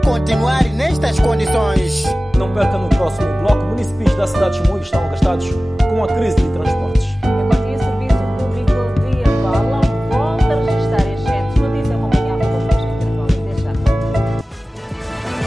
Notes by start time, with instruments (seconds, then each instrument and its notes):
Already playing: upright piano F#4 D5
0.03 picked electric bass D2, upright piano F#3 A3 D4, kick, closed hi-hat
0.31 picked electric bass D2, upright piano G4 E5, closed hi-hat, floor tom
0.60 picked electric bass D2, kick, snare, closed hi-hat
0.90 picked electric bass D2, upright piano F#3 A3 D4, closed hi-hat, floor tom
1.18 picked electric bass D2, upright piano A4 F#5, kick, closed hi-hat
1.47 picked electric bass C#2, upright piano A4 F#5, closed hi-hat
1.76 picked electric bass D2, kick, snare, closed hi-hat
2.04 picked electric bass F#1, upright piano B4 G5, closed hi-hat, floor tom
2.34 picked electric bass G1, upright piano F#3 A3 B3, kick, closed hi-hat
2.61 picked electric bass G1, upright piano B4 G5, closed hi-hat, floor tom
2.91 picked electric bass G1, upright piano G4 E5, kick, snare, closed hi-hat
3.18 picked electric bass G1, upright piano F#4 D5, closed hi-hat, floor tom
3.48 picked electric bass G1, upright piano D4 B4, kick, closed hi-hat
3.78 picked electric bass F#1, closed hi-hat
4.06 picked electric bass G1, upright piano D4 C5, kick, snare, closed hi-hat
4.34 picked electric bass F1, upright piano F4 D5, closed hi-hat, floor tom
4.64 kick, closed hi-hat
4.93 picked electric bass F1, upright piano G4 E5, closed hi-hat, floor tom
5.22 picked electric bass F1, upright piano F3 A3 C4, kick, snare, closed hi-hat
5.51 picked electric bass F1, closed hi-hat, floor tom
5.79 picked electric bass F1, upright piano A4 F5, kick, closed hi-hat
6.08 picked electric bass F1, upright piano A4 F5, closed hi-hat
6.37 picked electric bass F1, upright piano F3 A3 C4, kick, snare, closed hi-hat
6.65 picked electric bass F1, upright piano B4 G5, closed hi-hat, floor tom
6.95 picked electric bass G1, kick, closed hi-hat
7.23 picked electric bass G1, upright piano G3 A3 B3 A4 F#5, closed hi-hat, floor tom
7.51 picked electric bass G1, upright piano G4 E5, kick, snare, closed hi-hat
7.80 picked electric bass G1, upright piano A4 F#5, closed hi-hat, floor tom
8.09 picked electric bass G1, upright piano F#3 A3 B3 G4 E5, kick, closed hi-hat
8.39 picked electric bass F#1, closed hi-hat
8.67 picked electric bass G1, upright piano F#4 D5, kick, snare
8.97 picked electric bass G1, mid tom
9.13 floor tom
9.24 picked electric bass A1, tonewheel organ C#3 E3 A3 E4, upright piano E3 A3 C#4 E4 C#5, kick, crash
9.53 picked electric bass A1, upright piano G4 E5, closed hi-hat, floor tom
9.82 picked electric bass A1, upright piano A4 E5, kick, snare, closed hi-hat
10.11 picked electric bass A1, upright piano B4 G5, closed hi-hat, floor tom
10.39 picked electric bass A1, upright piano A4 F#5, kick, closed hi-hat
10.68 picked electric bass A1, upright piano G4 E5, closed hi-hat
10.99 picked electric bass G1, kick, snare, closed hi-hat
11.26 picked electric bass G1, upright piano B4 G5, closed hi-hat, floor tom
11.56 picked electric bass A1, upright piano E3 A3 C#4, kick, closed hi-hat
11.84 picked electric bass A1, closed hi-hat, floor tom
12.12 picked electric bass A1, upright piano A4 F#5, kick, snare, closed hi-hat
12.40 picked electric bass A1, upright piano G4 E5, closed hi-hat, floor tom
12.59 snare
12.69 picked electric bass A1, upright piano A4 E5, kick, closed hi-hat
13.00 picked electric bass A1, closed hi-hat
13.29 picked electric bass G1, kick, snare, closed hi-hat
13.58 picked electric bass G1, closed hi-hat, floor tom
13.75 floor tom
13.86 picked electric bass A1, upright piano E4 C#5, kick, closed hi-hat
14.14 picked electric bass A1, upright piano G4 E5, closed hi-hat, floor tom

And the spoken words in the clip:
continuar nestas condições. Não perca no próximo bloco, municípios da cidade de Chimoio estão gastados com a crise de transportes. Enquanto isso, o Serviço Público de Angola volta a registrar enchentes. Notícia a acompanhar logo após o intervalo. Até já.